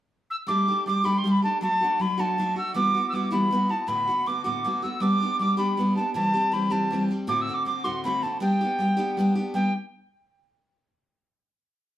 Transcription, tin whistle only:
0, 0, Header, 1, 2, 480
1, 0, Start_track
1, 0, Key_signature, 1, "major"
1, 0, Tempo, 378072
1, 609, Time_signature, 6, 3, 24, 8
1, 15203, End_track
2, 0, Start_track
2, 0, Title_t, "Tin whistle"
2, 0, Program_c, 0, 75
2, 387, Note_on_c, 0, 88, 84
2, 464, Note_off_c, 0, 88, 0
2, 607, Note_on_c, 0, 86, 97
2, 1065, Note_off_c, 0, 86, 0
2, 1102, Note_on_c, 0, 86, 89
2, 1333, Note_on_c, 0, 83, 83
2, 1352, Note_off_c, 0, 86, 0
2, 1501, Note_on_c, 0, 84, 82
2, 1520, Note_off_c, 0, 83, 0
2, 1669, Note_on_c, 0, 83, 91
2, 1688, Note_off_c, 0, 84, 0
2, 1816, Note_off_c, 0, 83, 0
2, 1824, Note_on_c, 0, 81, 69
2, 2037, Note_off_c, 0, 81, 0
2, 2055, Note_on_c, 0, 81, 87
2, 2486, Note_off_c, 0, 81, 0
2, 2486, Note_on_c, 0, 81, 57
2, 2554, Note_on_c, 0, 83, 88
2, 2573, Note_off_c, 0, 81, 0
2, 2792, Note_on_c, 0, 81, 78
2, 2811, Note_off_c, 0, 83, 0
2, 3266, Note_off_c, 0, 81, 0
2, 3274, Note_on_c, 0, 88, 69
2, 3482, Note_off_c, 0, 88, 0
2, 3496, Note_on_c, 0, 86, 94
2, 3896, Note_off_c, 0, 86, 0
2, 3927, Note_on_c, 0, 88, 61
2, 3987, Note_on_c, 0, 86, 83
2, 4006, Note_off_c, 0, 88, 0
2, 4208, Note_off_c, 0, 86, 0
2, 4215, Note_on_c, 0, 83, 87
2, 4704, Note_on_c, 0, 81, 78
2, 4723, Note_off_c, 0, 83, 0
2, 4928, Note_on_c, 0, 83, 93
2, 4947, Note_off_c, 0, 81, 0
2, 5423, Note_on_c, 0, 86, 81
2, 5442, Note_off_c, 0, 83, 0
2, 5645, Note_off_c, 0, 86, 0
2, 5652, Note_on_c, 0, 86, 72
2, 6132, Note_on_c, 0, 88, 65
2, 6151, Note_off_c, 0, 86, 0
2, 6281, Note_off_c, 0, 88, 0
2, 6281, Note_on_c, 0, 88, 72
2, 6366, Note_on_c, 0, 86, 95
2, 6385, Note_off_c, 0, 88, 0
2, 6851, Note_off_c, 0, 86, 0
2, 6858, Note_on_c, 0, 86, 85
2, 7071, Note_off_c, 0, 86, 0
2, 7084, Note_on_c, 0, 83, 69
2, 7540, Note_off_c, 0, 83, 0
2, 7567, Note_on_c, 0, 81, 65
2, 7784, Note_off_c, 0, 81, 0
2, 7804, Note_on_c, 0, 81, 91
2, 8293, Note_on_c, 0, 83, 77
2, 8312, Note_off_c, 0, 81, 0
2, 8527, Note_on_c, 0, 81, 75
2, 8546, Note_off_c, 0, 83, 0
2, 8925, Note_off_c, 0, 81, 0
2, 9251, Note_on_c, 0, 86, 86
2, 9414, Note_on_c, 0, 88, 74
2, 9433, Note_off_c, 0, 86, 0
2, 9573, Note_on_c, 0, 86, 90
2, 9592, Note_off_c, 0, 88, 0
2, 9718, Note_off_c, 0, 86, 0
2, 9726, Note_on_c, 0, 86, 82
2, 9957, Note_on_c, 0, 84, 72
2, 9977, Note_off_c, 0, 86, 0
2, 10205, Note_off_c, 0, 84, 0
2, 10213, Note_on_c, 0, 83, 71
2, 10446, Note_on_c, 0, 81, 66
2, 10465, Note_off_c, 0, 83, 0
2, 10670, Note_off_c, 0, 81, 0
2, 10678, Note_on_c, 0, 79, 82
2, 11838, Note_off_c, 0, 79, 0
2, 12116, Note_on_c, 0, 79, 74
2, 12360, Note_off_c, 0, 79, 0
2, 15203, End_track
0, 0, End_of_file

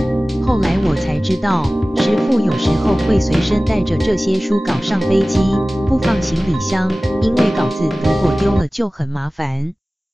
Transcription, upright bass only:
0, 0, Header, 1, 2, 480
1, 0, Start_track
1, 0, Key_signature, -3, "minor"
1, 0, Tempo, 674157
1, 1886, Time_signature, 4, 2, 24, 8
1, 6140, End_track
2, 0, Start_track
2, 0, Title_t, "Upright bass"
2, 0, Program_c, 0, 32
2, 0, Note_on_c, 0, 36, 96
2, 793, Note_off_c, 0, 36, 0
2, 819, Note_on_c, 0, 31, 88
2, 915, Note_off_c, 0, 31, 0
2, 1892, Note_on_c, 0, 36, 95
2, 2713, Note_off_c, 0, 36, 0
2, 2743, Note_on_c, 0, 31, 86
2, 2837, Note_off_c, 0, 31, 0
2, 3576, Note_on_c, 0, 31, 72
2, 3785, Note_off_c, 0, 31, 0
2, 3813, Note_on_c, 0, 36, 93
2, 4633, Note_off_c, 0, 36, 0
2, 4664, Note_on_c, 0, 31, 89
2, 4757, Note_off_c, 0, 31, 0
2, 5732, Note_on_c, 0, 36, 93
2, 6140, Note_off_c, 0, 36, 0
2, 6140, End_track
0, 0, End_of_file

